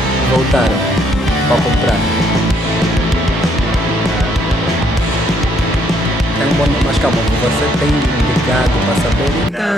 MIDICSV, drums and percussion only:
0, 0, Header, 1, 2, 480
1, 0, Start_track
1, 0, Tempo, 307535
1, 76, Time_signature, 4, 2, 24, 8
1, 14804, End_track
2, 0, Start_track
2, 0, Title_t, "Drums"
2, 555, Note_on_c, 9, 46, 65
2, 560, Note_on_c, 9, 38, 109
2, 711, Note_off_c, 9, 46, 0
2, 716, Note_off_c, 9, 38, 0
2, 800, Note_on_c, 9, 36, 85
2, 956, Note_off_c, 9, 36, 0
2, 1041, Note_on_c, 9, 36, 97
2, 1041, Note_on_c, 9, 46, 64
2, 1197, Note_off_c, 9, 36, 0
2, 1197, Note_off_c, 9, 46, 0
2, 1519, Note_on_c, 9, 46, 69
2, 1524, Note_on_c, 9, 38, 127
2, 1675, Note_off_c, 9, 46, 0
2, 1680, Note_off_c, 9, 38, 0
2, 1761, Note_on_c, 9, 36, 91
2, 1917, Note_off_c, 9, 36, 0
2, 1995, Note_on_c, 9, 46, 63
2, 1999, Note_on_c, 9, 36, 98
2, 2151, Note_off_c, 9, 46, 0
2, 2155, Note_off_c, 9, 36, 0
2, 2469, Note_on_c, 9, 46, 60
2, 2474, Note_on_c, 9, 38, 108
2, 2626, Note_off_c, 9, 46, 0
2, 2630, Note_off_c, 9, 38, 0
2, 2710, Note_on_c, 9, 36, 84
2, 2866, Note_off_c, 9, 36, 0
2, 2946, Note_on_c, 9, 46, 69
2, 2950, Note_on_c, 9, 36, 101
2, 3102, Note_off_c, 9, 46, 0
2, 3106, Note_off_c, 9, 36, 0
2, 3433, Note_on_c, 9, 38, 72
2, 3589, Note_off_c, 9, 38, 0
2, 3671, Note_on_c, 9, 38, 107
2, 3827, Note_off_c, 9, 38, 0
2, 3906, Note_on_c, 9, 49, 117
2, 3906, Note_on_c, 9, 57, 65
2, 3910, Note_on_c, 9, 36, 115
2, 4062, Note_off_c, 9, 49, 0
2, 4062, Note_off_c, 9, 57, 0
2, 4066, Note_off_c, 9, 36, 0
2, 4394, Note_on_c, 9, 57, 58
2, 4398, Note_on_c, 9, 38, 116
2, 4550, Note_off_c, 9, 57, 0
2, 4554, Note_off_c, 9, 38, 0
2, 4634, Note_on_c, 9, 36, 94
2, 4790, Note_off_c, 9, 36, 0
2, 4867, Note_on_c, 9, 57, 60
2, 4873, Note_on_c, 9, 36, 99
2, 5023, Note_off_c, 9, 57, 0
2, 5029, Note_off_c, 9, 36, 0
2, 5117, Note_on_c, 9, 36, 85
2, 5273, Note_off_c, 9, 36, 0
2, 5357, Note_on_c, 9, 57, 64
2, 5362, Note_on_c, 9, 38, 122
2, 5514, Note_off_c, 9, 57, 0
2, 5518, Note_off_c, 9, 38, 0
2, 5595, Note_on_c, 9, 36, 86
2, 5751, Note_off_c, 9, 36, 0
2, 5836, Note_on_c, 9, 57, 60
2, 5840, Note_on_c, 9, 36, 89
2, 5992, Note_off_c, 9, 57, 0
2, 5996, Note_off_c, 9, 36, 0
2, 6326, Note_on_c, 9, 57, 56
2, 6331, Note_on_c, 9, 38, 104
2, 6482, Note_off_c, 9, 57, 0
2, 6487, Note_off_c, 9, 38, 0
2, 6563, Note_on_c, 9, 36, 86
2, 6719, Note_off_c, 9, 36, 0
2, 6803, Note_on_c, 9, 36, 99
2, 6805, Note_on_c, 9, 57, 60
2, 6959, Note_off_c, 9, 36, 0
2, 6961, Note_off_c, 9, 57, 0
2, 7042, Note_on_c, 9, 36, 79
2, 7198, Note_off_c, 9, 36, 0
2, 7295, Note_on_c, 9, 38, 65
2, 7452, Note_off_c, 9, 38, 0
2, 7528, Note_on_c, 9, 43, 91
2, 7684, Note_off_c, 9, 43, 0
2, 7763, Note_on_c, 9, 36, 101
2, 7768, Note_on_c, 9, 49, 111
2, 7768, Note_on_c, 9, 57, 75
2, 7919, Note_off_c, 9, 36, 0
2, 7924, Note_off_c, 9, 49, 0
2, 7924, Note_off_c, 9, 57, 0
2, 8008, Note_on_c, 9, 57, 65
2, 8165, Note_off_c, 9, 57, 0
2, 8250, Note_on_c, 9, 57, 75
2, 8255, Note_on_c, 9, 38, 102
2, 8406, Note_off_c, 9, 57, 0
2, 8411, Note_off_c, 9, 38, 0
2, 8481, Note_on_c, 9, 36, 85
2, 8485, Note_on_c, 9, 57, 54
2, 8637, Note_off_c, 9, 36, 0
2, 8641, Note_off_c, 9, 57, 0
2, 8720, Note_on_c, 9, 36, 93
2, 8728, Note_on_c, 9, 57, 74
2, 8876, Note_off_c, 9, 36, 0
2, 8884, Note_off_c, 9, 57, 0
2, 8960, Note_on_c, 9, 36, 85
2, 8967, Note_on_c, 9, 57, 57
2, 9116, Note_off_c, 9, 36, 0
2, 9123, Note_off_c, 9, 57, 0
2, 9195, Note_on_c, 9, 57, 79
2, 9200, Note_on_c, 9, 38, 107
2, 9352, Note_off_c, 9, 57, 0
2, 9356, Note_off_c, 9, 38, 0
2, 9443, Note_on_c, 9, 57, 62
2, 9599, Note_off_c, 9, 57, 0
2, 9678, Note_on_c, 9, 36, 109
2, 9682, Note_on_c, 9, 57, 68
2, 9834, Note_off_c, 9, 36, 0
2, 9838, Note_off_c, 9, 57, 0
2, 9918, Note_on_c, 9, 57, 59
2, 10074, Note_off_c, 9, 57, 0
2, 10158, Note_on_c, 9, 57, 84
2, 10163, Note_on_c, 9, 38, 101
2, 10315, Note_off_c, 9, 57, 0
2, 10319, Note_off_c, 9, 38, 0
2, 10396, Note_on_c, 9, 36, 83
2, 10404, Note_on_c, 9, 57, 60
2, 10552, Note_off_c, 9, 36, 0
2, 10560, Note_off_c, 9, 57, 0
2, 10635, Note_on_c, 9, 36, 97
2, 10639, Note_on_c, 9, 57, 88
2, 10791, Note_off_c, 9, 36, 0
2, 10795, Note_off_c, 9, 57, 0
2, 10877, Note_on_c, 9, 36, 83
2, 10889, Note_on_c, 9, 57, 67
2, 11033, Note_off_c, 9, 36, 0
2, 11045, Note_off_c, 9, 57, 0
2, 11128, Note_on_c, 9, 57, 84
2, 11132, Note_on_c, 9, 38, 110
2, 11284, Note_off_c, 9, 57, 0
2, 11288, Note_off_c, 9, 38, 0
2, 11360, Note_on_c, 9, 36, 106
2, 11371, Note_on_c, 9, 57, 107
2, 11516, Note_off_c, 9, 36, 0
2, 11527, Note_off_c, 9, 57, 0
2, 11606, Note_on_c, 9, 57, 78
2, 11762, Note_off_c, 9, 57, 0
2, 11844, Note_on_c, 9, 57, 69
2, 12000, Note_off_c, 9, 57, 0
2, 12079, Note_on_c, 9, 57, 74
2, 12084, Note_on_c, 9, 38, 113
2, 12235, Note_off_c, 9, 57, 0
2, 12240, Note_off_c, 9, 38, 0
2, 12320, Note_on_c, 9, 36, 83
2, 12322, Note_on_c, 9, 57, 66
2, 12476, Note_off_c, 9, 36, 0
2, 12478, Note_off_c, 9, 57, 0
2, 12563, Note_on_c, 9, 36, 94
2, 12567, Note_on_c, 9, 57, 74
2, 12719, Note_off_c, 9, 36, 0
2, 12723, Note_off_c, 9, 57, 0
2, 12799, Note_on_c, 9, 57, 63
2, 12800, Note_on_c, 9, 36, 84
2, 12955, Note_off_c, 9, 57, 0
2, 12956, Note_off_c, 9, 36, 0
2, 13043, Note_on_c, 9, 57, 72
2, 13048, Note_on_c, 9, 38, 107
2, 13200, Note_off_c, 9, 57, 0
2, 13204, Note_off_c, 9, 38, 0
2, 13288, Note_on_c, 9, 57, 56
2, 13444, Note_off_c, 9, 57, 0
2, 13521, Note_on_c, 9, 57, 71
2, 13522, Note_on_c, 9, 36, 100
2, 13677, Note_off_c, 9, 57, 0
2, 13678, Note_off_c, 9, 36, 0
2, 13763, Note_on_c, 9, 57, 63
2, 13919, Note_off_c, 9, 57, 0
2, 14004, Note_on_c, 9, 57, 81
2, 14009, Note_on_c, 9, 38, 113
2, 14160, Note_off_c, 9, 57, 0
2, 14165, Note_off_c, 9, 38, 0
2, 14236, Note_on_c, 9, 36, 85
2, 14236, Note_on_c, 9, 57, 62
2, 14392, Note_off_c, 9, 36, 0
2, 14392, Note_off_c, 9, 57, 0
2, 14474, Note_on_c, 9, 36, 95
2, 14484, Note_on_c, 9, 38, 66
2, 14630, Note_off_c, 9, 36, 0
2, 14640, Note_off_c, 9, 38, 0
2, 14713, Note_on_c, 9, 48, 63
2, 14804, Note_off_c, 9, 48, 0
2, 14804, End_track
0, 0, End_of_file